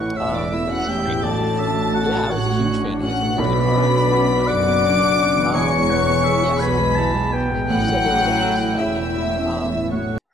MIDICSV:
0, 0, Header, 1, 11, 480
1, 0, Start_track
1, 0, Tempo, 719424
1, 826, Time_signature, 6, 3, 24, 8
1, 3228, Tempo, 705882
1, 4668, Tempo, 743494
1, 6750, End_track
2, 0, Start_track
2, 0, Title_t, "Violin section"
2, 0, Program_c, 0, 48
2, 0, Note_on_c, 0, 85, 78
2, 107, Note_off_c, 0, 85, 0
2, 107, Note_on_c, 0, 88, 91
2, 227, Note_off_c, 0, 88, 0
2, 237, Note_on_c, 0, 86, 82
2, 352, Note_off_c, 0, 86, 0
2, 353, Note_on_c, 0, 88, 93
2, 470, Note_off_c, 0, 88, 0
2, 483, Note_on_c, 0, 90, 100
2, 592, Note_off_c, 0, 90, 0
2, 594, Note_on_c, 0, 91, 98
2, 829, Note_off_c, 0, 91, 0
2, 833, Note_on_c, 0, 93, 89
2, 1542, Note_off_c, 0, 93, 0
2, 1550, Note_on_c, 0, 90, 101
2, 1784, Note_off_c, 0, 90, 0
2, 2027, Note_on_c, 0, 90, 96
2, 2253, Note_off_c, 0, 90, 0
2, 2275, Note_on_c, 0, 95, 106
2, 2991, Note_on_c, 0, 98, 127
2, 2994, Note_off_c, 0, 95, 0
2, 3708, Note_on_c, 0, 97, 113
2, 3710, Note_off_c, 0, 98, 0
2, 4412, Note_off_c, 0, 97, 0
2, 4426, Note_on_c, 0, 95, 100
2, 4903, Note_off_c, 0, 95, 0
2, 5139, Note_on_c, 0, 90, 105
2, 5831, Note_off_c, 0, 90, 0
2, 5854, Note_on_c, 0, 88, 83
2, 6577, Note_on_c, 0, 85, 76
2, 6584, Note_off_c, 0, 88, 0
2, 6750, Note_off_c, 0, 85, 0
2, 6750, End_track
3, 0, Start_track
3, 0, Title_t, "Flute"
3, 0, Program_c, 1, 73
3, 114, Note_on_c, 1, 76, 78
3, 241, Note_on_c, 1, 74, 72
3, 251, Note_off_c, 1, 76, 0
3, 360, Note_on_c, 1, 76, 74
3, 370, Note_off_c, 1, 74, 0
3, 480, Note_on_c, 1, 78, 81
3, 490, Note_off_c, 1, 76, 0
3, 591, Note_on_c, 1, 79, 85
3, 601, Note_off_c, 1, 78, 0
3, 837, Note_on_c, 1, 81, 76
3, 847, Note_off_c, 1, 79, 0
3, 1541, Note_on_c, 1, 78, 73
3, 1551, Note_off_c, 1, 81, 0
3, 1779, Note_off_c, 1, 78, 0
3, 2026, Note_on_c, 1, 78, 85
3, 2265, Note_on_c, 1, 83, 98
3, 2275, Note_off_c, 1, 78, 0
3, 2989, Note_on_c, 1, 86, 110
3, 2999, Note_off_c, 1, 83, 0
3, 3700, Note_off_c, 1, 86, 0
3, 3704, Note_on_c, 1, 85, 109
3, 4409, Note_off_c, 1, 85, 0
3, 4424, Note_on_c, 1, 83, 90
3, 4892, Note_off_c, 1, 83, 0
3, 5142, Note_on_c, 1, 78, 106
3, 5863, Note_on_c, 1, 76, 79
3, 5873, Note_off_c, 1, 78, 0
3, 6588, Note_off_c, 1, 76, 0
3, 6596, Note_on_c, 1, 73, 63
3, 6750, Note_off_c, 1, 73, 0
3, 6750, End_track
4, 0, Start_track
4, 0, Title_t, "Oboe"
4, 0, Program_c, 2, 68
4, 0, Note_on_c, 2, 78, 75
4, 112, Note_on_c, 2, 76, 81
4, 122, Note_off_c, 2, 78, 0
4, 821, Note_on_c, 2, 74, 81
4, 831, Note_off_c, 2, 76, 0
4, 1063, Note_on_c, 2, 76, 73
4, 1073, Note_off_c, 2, 74, 0
4, 1292, Note_off_c, 2, 76, 0
4, 1296, Note_on_c, 2, 78, 80
4, 1534, Note_on_c, 2, 73, 83
4, 1544, Note_off_c, 2, 78, 0
4, 2077, Note_off_c, 2, 73, 0
4, 2268, Note_on_c, 2, 74, 87
4, 2982, Note_on_c, 2, 78, 94
4, 2992, Note_off_c, 2, 74, 0
4, 3705, Note_off_c, 2, 78, 0
4, 3709, Note_on_c, 2, 80, 88
4, 3949, Note_on_c, 2, 78, 85
4, 3960, Note_off_c, 2, 80, 0
4, 4183, Note_on_c, 2, 76, 84
4, 4193, Note_off_c, 2, 78, 0
4, 4426, Note_on_c, 2, 80, 100
4, 4436, Note_off_c, 2, 76, 0
4, 4668, Note_on_c, 2, 81, 100
4, 4678, Note_off_c, 2, 80, 0
4, 4909, Note_on_c, 2, 79, 104
4, 4919, Note_off_c, 2, 81, 0
4, 6401, Note_off_c, 2, 79, 0
4, 6582, Note_on_c, 2, 78, 75
4, 6750, Note_off_c, 2, 78, 0
4, 6750, End_track
5, 0, Start_track
5, 0, Title_t, "Violin section"
5, 0, Program_c, 3, 48
5, 0, Note_on_c, 3, 73, 72
5, 109, Note_off_c, 3, 73, 0
5, 113, Note_on_c, 3, 76, 92
5, 230, Note_on_c, 3, 74, 80
5, 231, Note_off_c, 3, 76, 0
5, 349, Note_off_c, 3, 74, 0
5, 350, Note_on_c, 3, 76, 90
5, 468, Note_off_c, 3, 76, 0
5, 469, Note_on_c, 3, 78, 81
5, 585, Note_off_c, 3, 78, 0
5, 594, Note_on_c, 3, 79, 78
5, 829, Note_off_c, 3, 79, 0
5, 829, Note_on_c, 3, 81, 91
5, 1534, Note_on_c, 3, 78, 87
5, 1540, Note_off_c, 3, 81, 0
5, 1776, Note_off_c, 3, 78, 0
5, 2025, Note_on_c, 3, 78, 97
5, 2253, Note_off_c, 3, 78, 0
5, 2277, Note_on_c, 3, 83, 112
5, 2992, Note_on_c, 3, 86, 123
5, 2994, Note_off_c, 3, 83, 0
5, 3710, Note_off_c, 3, 86, 0
5, 3710, Note_on_c, 3, 85, 120
5, 4412, Note_off_c, 3, 85, 0
5, 4433, Note_on_c, 3, 83, 104
5, 4906, Note_off_c, 3, 83, 0
5, 5143, Note_on_c, 3, 78, 125
5, 5833, Note_off_c, 3, 78, 0
5, 5862, Note_on_c, 3, 76, 89
5, 6588, Note_off_c, 3, 76, 0
5, 6589, Note_on_c, 3, 73, 79
5, 6750, Note_off_c, 3, 73, 0
5, 6750, End_track
6, 0, Start_track
6, 0, Title_t, "French horn section"
6, 0, Program_c, 4, 60
6, 0, Note_on_c, 4, 61, 73
6, 90, Note_off_c, 4, 61, 0
6, 98, Note_on_c, 4, 64, 88
6, 213, Note_on_c, 4, 62, 71
6, 223, Note_off_c, 4, 64, 0
6, 328, Note_on_c, 4, 64, 72
6, 340, Note_off_c, 4, 62, 0
6, 451, Note_on_c, 4, 66, 80
6, 457, Note_off_c, 4, 64, 0
6, 571, Note_on_c, 4, 67, 90
6, 576, Note_off_c, 4, 66, 0
6, 818, Note_off_c, 4, 67, 0
6, 819, Note_on_c, 4, 69, 93
6, 1529, Note_on_c, 4, 66, 86
6, 1535, Note_off_c, 4, 69, 0
6, 1773, Note_off_c, 4, 66, 0
6, 2019, Note_on_c, 4, 66, 88
6, 2249, Note_off_c, 4, 66, 0
6, 2259, Note_on_c, 4, 71, 115
6, 2971, Note_off_c, 4, 71, 0
6, 2978, Note_on_c, 4, 74, 113
6, 3703, Note_off_c, 4, 74, 0
6, 3703, Note_on_c, 4, 73, 114
6, 4409, Note_off_c, 4, 73, 0
6, 4431, Note_on_c, 4, 71, 93
6, 4905, Note_off_c, 4, 71, 0
6, 5135, Note_on_c, 4, 54, 127
6, 5829, Note_off_c, 4, 54, 0
6, 5847, Note_on_c, 4, 64, 86
6, 6581, Note_off_c, 4, 64, 0
6, 6583, Note_on_c, 4, 73, 76
6, 6750, Note_off_c, 4, 73, 0
6, 6750, End_track
7, 0, Start_track
7, 0, Title_t, "Grand piano"
7, 0, Program_c, 5, 0
7, 0, Control_c, 5, 64, 127
7, 0, Note_on_c, 5, 33, 69
7, 0, Note_on_c, 5, 61, 47
7, 0, Note_on_c, 5, 69, 53
7, 106, Note_on_c, 5, 73, 54
7, 257, Note_off_c, 5, 69, 0
7, 357, Note_on_c, 5, 64, 58
7, 490, Note_off_c, 5, 73, 0
7, 588, Note_off_c, 5, 61, 0
7, 588, Note_on_c, 5, 61, 61
7, 735, Note_off_c, 5, 64, 0
7, 805, Note_off_c, 5, 33, 0
7, 823, Note_on_c, 5, 33, 77
7, 826, Note_off_c, 5, 61, 0
7, 839, Control_c, 5, 64, 0
7, 930, Control_c, 5, 64, 127
7, 1064, Note_on_c, 5, 61, 55
7, 1305, Note_on_c, 5, 66, 60
7, 1443, Note_off_c, 5, 61, 0
7, 1529, Note_on_c, 5, 73, 58
7, 1683, Note_off_c, 5, 66, 0
7, 1766, Note_on_c, 5, 62, 63
7, 1920, Note_off_c, 5, 73, 0
7, 2015, Note_on_c, 5, 61, 61
7, 2165, Note_off_c, 5, 62, 0
7, 2240, Note_off_c, 5, 33, 0
7, 2257, Note_on_c, 5, 35, 78
7, 2264, Note_off_c, 5, 61, 0
7, 2282, Control_c, 5, 64, 0
7, 2402, Control_c, 5, 64, 127
7, 2503, Note_on_c, 5, 62, 64
7, 2747, Note_on_c, 5, 66, 64
7, 2891, Note_off_c, 5, 62, 0
7, 2984, Note_on_c, 5, 74, 63
7, 3131, Note_off_c, 5, 66, 0
7, 3228, Note_on_c, 5, 62, 66
7, 3370, Note_off_c, 5, 74, 0
7, 3456, Note_off_c, 5, 62, 0
7, 3467, Note_on_c, 5, 62, 71
7, 3677, Note_off_c, 5, 35, 0
7, 3708, Note_off_c, 5, 62, 0
7, 3708, Note_on_c, 5, 40, 87
7, 3721, Control_c, 5, 64, 0
7, 3850, Control_c, 5, 64, 127
7, 3952, Note_on_c, 5, 59, 57
7, 4192, Note_on_c, 5, 68, 65
7, 4332, Note_off_c, 5, 59, 0
7, 4432, Note_on_c, 5, 71, 65
7, 4573, Note_off_c, 5, 68, 0
7, 4671, Note_on_c, 5, 64, 60
7, 4811, Note_off_c, 5, 71, 0
7, 4909, Note_on_c, 5, 59, 63
7, 5047, Note_off_c, 5, 64, 0
7, 5115, Note_off_c, 5, 40, 0
7, 5144, Note_off_c, 5, 59, 0
7, 5150, Note_on_c, 5, 45, 78
7, 5153, Control_c, 5, 64, 0
7, 5272, Control_c, 5, 64, 127
7, 5390, Note_on_c, 5, 61, 59
7, 5629, Note_on_c, 5, 69, 54
7, 5767, Note_off_c, 5, 61, 0
7, 5865, Note_on_c, 5, 73, 54
7, 6008, Note_off_c, 5, 69, 0
7, 6103, Note_on_c, 5, 64, 56
7, 6248, Note_off_c, 5, 73, 0
7, 6342, Note_on_c, 5, 61, 52
7, 6490, Note_off_c, 5, 64, 0
7, 6564, Note_off_c, 5, 45, 0
7, 6586, Note_off_c, 5, 61, 0
7, 6588, Note_on_c, 5, 45, 63
7, 6597, Control_c, 5, 64, 0
7, 6714, Control_c, 5, 64, 127
7, 6750, Note_off_c, 5, 45, 0
7, 6750, End_track
8, 0, Start_track
8, 0, Title_t, "Harp"
8, 0, Program_c, 6, 46
8, 0, Note_on_c, 6, 45, 55
8, 0, Note_on_c, 6, 57, 39
8, 0, Note_on_c, 6, 64, 42
8, 0, Note_on_c, 6, 69, 46
8, 699, Note_off_c, 6, 45, 0
8, 707, Note_on_c, 6, 45, 60
8, 736, Note_on_c, 6, 62, 50
8, 764, Note_on_c, 6, 66, 48
8, 817, Note_off_c, 6, 64, 0
8, 1901, Note_off_c, 6, 57, 0
8, 1960, Note_off_c, 6, 69, 0
8, 2149, Note_on_c, 6, 47, 64
8, 2171, Note_off_c, 6, 62, 0
8, 2179, Note_on_c, 6, 62, 63
8, 2199, Note_off_c, 6, 66, 0
8, 2207, Note_on_c, 6, 66, 60
8, 2228, Note_off_c, 6, 45, 0
8, 2238, Note_on_c, 6, 74, 57
8, 3588, Note_on_c, 6, 52, 75
8, 3620, Note_on_c, 6, 59, 55
8, 3650, Note_on_c, 6, 64, 59
8, 3668, Note_off_c, 6, 47, 0
8, 3680, Note_on_c, 6, 56, 61
8, 3683, Note_off_c, 6, 62, 0
8, 3698, Note_off_c, 6, 66, 0
8, 3713, Note_off_c, 6, 74, 0
8, 5027, Note_on_c, 6, 45, 63
8, 5057, Note_on_c, 6, 57, 57
8, 5077, Note_off_c, 6, 64, 0
8, 5085, Note_on_c, 6, 64, 54
8, 5103, Note_off_c, 6, 52, 0
8, 5115, Note_on_c, 6, 69, 57
8, 5118, Note_off_c, 6, 59, 0
8, 5146, Note_off_c, 6, 56, 0
8, 6464, Note_off_c, 6, 45, 0
8, 6471, Note_on_c, 6, 45, 47
8, 6498, Note_on_c, 6, 62, 40
8, 6527, Note_on_c, 6, 54, 45
8, 6549, Note_off_c, 6, 69, 0
8, 6556, Note_on_c, 6, 69, 44
8, 6577, Note_off_c, 6, 64, 0
8, 6750, Note_off_c, 6, 45, 0
8, 6750, Note_off_c, 6, 54, 0
8, 6750, Note_off_c, 6, 57, 0
8, 6750, Note_off_c, 6, 62, 0
8, 6750, Note_off_c, 6, 69, 0
8, 6750, End_track
9, 0, Start_track
9, 0, Title_t, "Viola section"
9, 0, Program_c, 7, 48
9, 0, Note_on_c, 7, 52, 58
9, 0, Note_on_c, 7, 64, 52
9, 111, Note_off_c, 7, 52, 0
9, 111, Note_on_c, 7, 49, 65
9, 230, Note_off_c, 7, 49, 0
9, 233, Note_on_c, 7, 52, 59
9, 350, Note_off_c, 7, 52, 0
9, 354, Note_on_c, 7, 57, 69
9, 470, Note_off_c, 7, 57, 0
9, 470, Note_on_c, 7, 61, 64
9, 587, Note_on_c, 7, 57, 63
9, 588, Note_off_c, 7, 61, 0
9, 706, Note_off_c, 7, 57, 0
9, 709, Note_on_c, 7, 52, 65
9, 799, Note_off_c, 7, 64, 0
9, 827, Note_off_c, 7, 52, 0
9, 830, Note_on_c, 7, 66, 68
9, 831, Note_on_c, 7, 54, 65
9, 939, Note_off_c, 7, 54, 0
9, 950, Note_on_c, 7, 57, 71
9, 1067, Note_off_c, 7, 57, 0
9, 1070, Note_on_c, 7, 61, 72
9, 1185, Note_off_c, 7, 61, 0
9, 1190, Note_on_c, 7, 62, 66
9, 1305, Note_off_c, 7, 62, 0
9, 1309, Note_on_c, 7, 61, 69
9, 1423, Note_off_c, 7, 61, 0
9, 1424, Note_on_c, 7, 57, 62
9, 1541, Note_off_c, 7, 57, 0
9, 1545, Note_on_c, 7, 54, 73
9, 1661, Note_off_c, 7, 54, 0
9, 1662, Note_on_c, 7, 57, 67
9, 1780, Note_off_c, 7, 57, 0
9, 1783, Note_on_c, 7, 61, 75
9, 1903, Note_off_c, 7, 61, 0
9, 1905, Note_on_c, 7, 62, 71
9, 2025, Note_off_c, 7, 62, 0
9, 2033, Note_on_c, 7, 61, 79
9, 2151, Note_off_c, 7, 61, 0
9, 2151, Note_on_c, 7, 57, 78
9, 2271, Note_off_c, 7, 57, 0
9, 2275, Note_on_c, 7, 54, 75
9, 2385, Note_off_c, 7, 54, 0
9, 2395, Note_on_c, 7, 59, 76
9, 2513, Note_off_c, 7, 59, 0
9, 2513, Note_on_c, 7, 61, 80
9, 2632, Note_off_c, 7, 61, 0
9, 2635, Note_on_c, 7, 62, 77
9, 2753, Note_off_c, 7, 62, 0
9, 2759, Note_on_c, 7, 61, 89
9, 2872, Note_on_c, 7, 59, 71
9, 2875, Note_off_c, 7, 61, 0
9, 2991, Note_off_c, 7, 59, 0
9, 2995, Note_on_c, 7, 54, 69
9, 3112, Note_off_c, 7, 54, 0
9, 3115, Note_on_c, 7, 59, 70
9, 3231, Note_off_c, 7, 59, 0
9, 3234, Note_on_c, 7, 61, 81
9, 3349, Note_on_c, 7, 62, 73
9, 3352, Note_off_c, 7, 61, 0
9, 3469, Note_off_c, 7, 62, 0
9, 3469, Note_on_c, 7, 61, 72
9, 3589, Note_off_c, 7, 61, 0
9, 3593, Note_on_c, 7, 59, 73
9, 3684, Note_off_c, 7, 66, 0
9, 3709, Note_on_c, 7, 52, 78
9, 3711, Note_off_c, 7, 59, 0
9, 3711, Note_on_c, 7, 56, 71
9, 3821, Note_off_c, 7, 52, 0
9, 3822, Note_off_c, 7, 56, 0
9, 3830, Note_on_c, 7, 56, 81
9, 3950, Note_off_c, 7, 56, 0
9, 3956, Note_on_c, 7, 59, 84
9, 4071, Note_on_c, 7, 56, 74
9, 4072, Note_off_c, 7, 59, 0
9, 4188, Note_on_c, 7, 52, 76
9, 4189, Note_off_c, 7, 56, 0
9, 4306, Note_on_c, 7, 56, 70
9, 4307, Note_off_c, 7, 52, 0
9, 4426, Note_off_c, 7, 56, 0
9, 4427, Note_on_c, 7, 59, 77
9, 4545, Note_on_c, 7, 56, 73
9, 4547, Note_off_c, 7, 59, 0
9, 4667, Note_off_c, 7, 56, 0
9, 4669, Note_on_c, 7, 52, 77
9, 4785, Note_off_c, 7, 52, 0
9, 4785, Note_on_c, 7, 56, 67
9, 4903, Note_off_c, 7, 56, 0
9, 4907, Note_on_c, 7, 59, 65
9, 5024, Note_off_c, 7, 59, 0
9, 5024, Note_on_c, 7, 56, 66
9, 5141, Note_on_c, 7, 49, 67
9, 5142, Note_off_c, 7, 56, 0
9, 5142, Note_on_c, 7, 64, 67
9, 5252, Note_off_c, 7, 49, 0
9, 5264, Note_on_c, 7, 52, 74
9, 5381, Note_off_c, 7, 52, 0
9, 5384, Note_on_c, 7, 57, 71
9, 5501, Note_off_c, 7, 57, 0
9, 5503, Note_on_c, 7, 61, 64
9, 5620, Note_off_c, 7, 61, 0
9, 5626, Note_on_c, 7, 57, 67
9, 5742, Note_off_c, 7, 57, 0
9, 5745, Note_on_c, 7, 52, 62
9, 5861, Note_on_c, 7, 49, 59
9, 5862, Note_off_c, 7, 52, 0
9, 5980, Note_off_c, 7, 49, 0
9, 5986, Note_on_c, 7, 52, 56
9, 6100, Note_on_c, 7, 57, 68
9, 6103, Note_off_c, 7, 52, 0
9, 6221, Note_off_c, 7, 57, 0
9, 6225, Note_on_c, 7, 61, 60
9, 6341, Note_on_c, 7, 57, 58
9, 6344, Note_off_c, 7, 61, 0
9, 6463, Note_off_c, 7, 57, 0
9, 6463, Note_on_c, 7, 52, 56
9, 6586, Note_off_c, 7, 52, 0
9, 6586, Note_off_c, 7, 64, 0
9, 6586, Note_on_c, 7, 54, 60
9, 6587, Note_off_c, 7, 54, 0
9, 6587, Note_on_c, 7, 54, 55
9, 6714, Note_on_c, 7, 57, 61
9, 6750, Note_off_c, 7, 54, 0
9, 6750, Note_off_c, 7, 57, 0
9, 6750, End_track
10, 0, Start_track
10, 0, Title_t, "Cello section"
10, 0, Program_c, 8, 48
10, 108, Note_on_c, 8, 40, 76
10, 706, Note_off_c, 8, 40, 0
10, 825, Note_on_c, 8, 45, 88
10, 1419, Note_off_c, 8, 45, 0
10, 1537, Note_on_c, 8, 45, 83
10, 2145, Note_off_c, 8, 45, 0
10, 2267, Note_on_c, 8, 47, 91
10, 2870, Note_off_c, 8, 47, 0
10, 2991, Note_on_c, 8, 42, 99
10, 3590, Note_off_c, 8, 42, 0
10, 3710, Note_on_c, 8, 40, 88
10, 4307, Note_off_c, 8, 40, 0
10, 4425, Note_on_c, 8, 47, 87
10, 5021, Note_off_c, 8, 47, 0
10, 5140, Note_on_c, 8, 45, 86
10, 5737, Note_off_c, 8, 45, 0
10, 5857, Note_on_c, 8, 40, 77
10, 6463, Note_off_c, 8, 40, 0
10, 6584, Note_on_c, 8, 45, 73
10, 6750, Note_off_c, 8, 45, 0
10, 6750, End_track
11, 0, Start_track
11, 0, Title_t, "Double bass section"
11, 0, Program_c, 10, 48
11, 106, Note_on_c, 10, 28, 75
11, 705, Note_off_c, 10, 28, 0
11, 825, Note_on_c, 10, 33, 91
11, 1419, Note_off_c, 10, 33, 0
11, 1540, Note_on_c, 10, 33, 92
11, 2147, Note_off_c, 10, 33, 0
11, 2269, Note_on_c, 10, 35, 104
11, 2870, Note_off_c, 10, 35, 0
11, 2990, Note_on_c, 10, 30, 92
11, 3589, Note_off_c, 10, 30, 0
11, 3707, Note_on_c, 10, 28, 107
11, 4305, Note_off_c, 10, 28, 0
11, 4426, Note_on_c, 10, 35, 95
11, 5022, Note_off_c, 10, 35, 0
11, 5138, Note_on_c, 10, 33, 102
11, 5736, Note_off_c, 10, 33, 0
11, 5856, Note_on_c, 10, 28, 80
11, 6462, Note_off_c, 10, 28, 0
11, 6587, Note_on_c, 10, 33, 77
11, 6750, Note_off_c, 10, 33, 0
11, 6750, End_track
0, 0, End_of_file